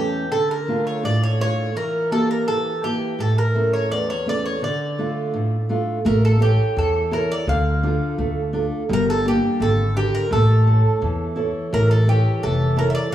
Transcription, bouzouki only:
0.00 0.29 G4 medium
0.32 0.48 A4 medium
0.51 0.86 A#4 medium
0.87 1.03 C#5 medium
1.05 1.23 D5 medium
1.23 1.39 C#5 medium
1.41 1.74 C#5 medium
1.77 2.09 A#4 medium
2.12 2.28 A4 medium
2.31 2.47 A#4 medium
2.48 2.84 A4 medium
2.84 3.21 G4 medium
3.20 3.36 A4 medium
3.38 3.71 A#4 medium
3.73 3.90 C#5 medium
3.91 4.08 D5 medium
4.10 4.28 C#5 medium
4.29 4.45 D5 medium
4.46 4.63 C#5 medium
4.64 5.67 D5 medium
6.06 6.24 A#4 medium
6.25 6.41 A4 medium
6.42 6.78 G4 medium
6.78 7.11 A4 medium
7.13 7.29 A#4 medium
7.32 7.48 D5 medium
7.49 8.51 F5 medium
8.93 9.10 A#4 loud
9.10 9.25 A4 medium
9.28 9.63 G4 medium
9.62 9.94 A4 medium
9.97 10.15 G4 medium
10.15 10.31 A#4 medium
10.33 11.34 A4 medium
11.74 11.89 A#4 medium
11.91 12.07 A4 medium
12.09 12.44 G4 medium
12.43 12.76 A4 medium
12.79 12.90 A#4 medium
12.90 12.94 E5 medium
12.95 13.11 D5 medium

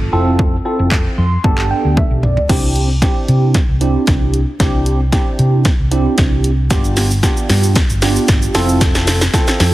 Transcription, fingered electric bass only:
0.00 0.09 G1 medium
0.13 0.58 F1 medium
0.79 1.06 F1 medium
1.18 1.36 F2 medium
1.44 1.72 G1 medium
1.85 2.02 D2 medium
2.11 2.37 B1 medium
2.49 3.03 C2 loud
3.28 3.56 C3 medium
3.69 3.95 C2 medium
4.08 4.43 C2 medium
4.60 5.14 C2 medium
5.39 5.66 C3 medium
5.79 6.06 C2 medium
6.18 6.72 C2 medium
6.71 7.24 G1 loud
7.50 7.77 G2 medium
7.90 8.16 G1 medium
8.29 8.46 G1 medium
8.55 9.26 F1 loud
9.60 9.73 F2 medium

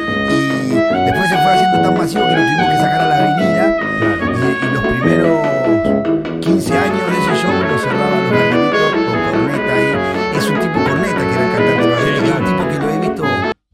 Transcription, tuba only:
0.08 0.31 C#2 medium
0.49 0.72 G#1 medium
0.90 1.13 F#2 loud
1.31 1.54 D#2 medium
1.71 1.95 E2 loud
2.13 2.36 B1 medium
2.54 2.78 D#2 loud
2.97 3.19 D#2 medium
3.37 3.60 C#2 medium
3.78 4.01 G#1 medium
4.20 4.43 F#2 medium
4.61 4.84 C#2 medium
5.03 5.25 E2 loud
5.43 5.66 B1 medium
5.84 5.96 C#2 loud
6.05 6.23 D#2 medium
6.26 6.44 E2 medium
6.46 6.64 F#2 medium
6.65 6.88 F#2 medium
7.06 7.29 C#2 medium
7.47 7.70 F#2 medium
7.88 8.11 C#2 medium
8.28 8.51 E2 medium
8.70 8.93 B1 medium
9.10 9.33 E2 medium
9.51 9.74 B1 medium
9.92 10.15 F#2 loud
10.33 10.56 C#2 medium
10.74 10.97 F#2 loud
11.15 11.38 F#2 medium
11.57 11.79 E2 medium
11.98 12.20 B1 medium
12.39 12.61 F#2 medium
12.81 13.03 C#2 medium
13.21 13.43 F#2 medium

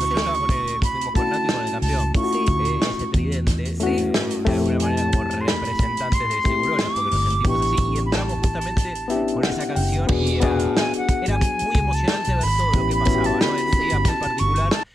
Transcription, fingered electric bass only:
0.00 1.29 D2 medium
1.82 2.10 C#2 medium
2.48 2.76 D2 medium
3.00 muted fingered electric bass stroke soft
3.15 4.10 E2 medium
4.47 6.31 F2 loud
7.12 7.40 G1 medium
7.45 7.73 A1 medium
7.79 9.40 A1 medium
9.76 10.04 F#1 medium
10.10 10.66 E1 medium
11.09 muted fingered electric bass stroke soft
11.27 11.40 G#1 medium
11.61 muted fingered electric bass stroke soft
11.75 12.03 C#2 medium
12.27 12.39 B1 medium
12.43 12.70 G#1 medium
12.74 13.30 A1 loud
13.73 muted fingered electric bass stroke soft
13.92 14.04 G1 medium
14.26 muted fingered electric bass stroke soft
14.40 14.68 G1 medium

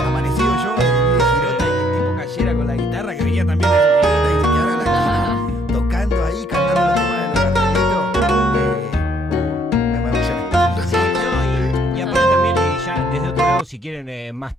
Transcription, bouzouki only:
0.00 0.40 D#4 medium
0.39 0.80 F#4 medium
0.80 1.19 G#4 loud
1.20 1.59 A#4 loud
1.60 2.16 B4 loud
3.63 4.03 A#4 loud
4.03 4.43 G#4 loud
4.44 4.82 F#4 medium
4.86 5.44 F4 medium
6.54 6.75 C#4 medium
6.76 6.95 F4 medium
6.97 7.36 A4 loud
7.36 7.41 A#4 loud
7.55 7.75 A4 medium
7.75 8.14 A#4 medium
8.14 8.21 F#4 medium
8.22 8.28 F4 medium
8.29 8.71 F#4 medium
10.15 10.54 D#4 medium
10.54 10.64 F4 loud
10.94 11.14 A4 loud
11.15 11.71 A4 medium
12.15 12.56 C5 loud
12.57 13.41 A4 medium
13.39 13.57 F4 medium

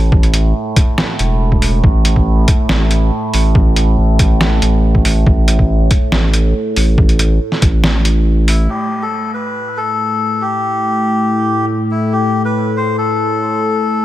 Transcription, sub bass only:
0.00 0.53 A1 loud
1.19 1.82 E1 loud
1.84 2.46 A1 loud
2.69 3.11 A1 loud
3.34 3.96 A1 loud
3.98 4.61 A1 medium
4.62 5.03 A1 medium
5.05 5.25 A1 loud
5.26 5.89 A1 loud
6.12 6.53 A1 loud
6.76 7.39 A1 medium
7.62 8.68 A1 medium

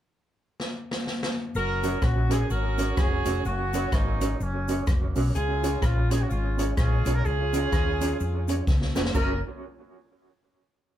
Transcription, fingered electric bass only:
1.55 1.95 F#1 loud
2.02 2.43 A#1 medium
2.50 2.90 G#1 medium
2.97 3.21 F1 medium
3.26 3.42 F1 loud
3.45 3.85 F#1 loud
3.92 4.33 G#1 loud
4.40 4.80 F#1 loud
4.88 5.12 F1 medium
5.16 5.32 B1 medium
5.35 5.75 C#2 loud
5.82 6.23 A#1 loud
6.31 6.71 G#1 loud
6.78 7.02 A#1 medium
7.06 7.22 B1 medium
7.26 7.66 C#2 loud
7.73 8.13 D#2 medium
8.21 8.61 F2 loud
8.68 8.92 C#2 medium
8.97 9.12 F1 medium
9.15 9.41 F#1 loud

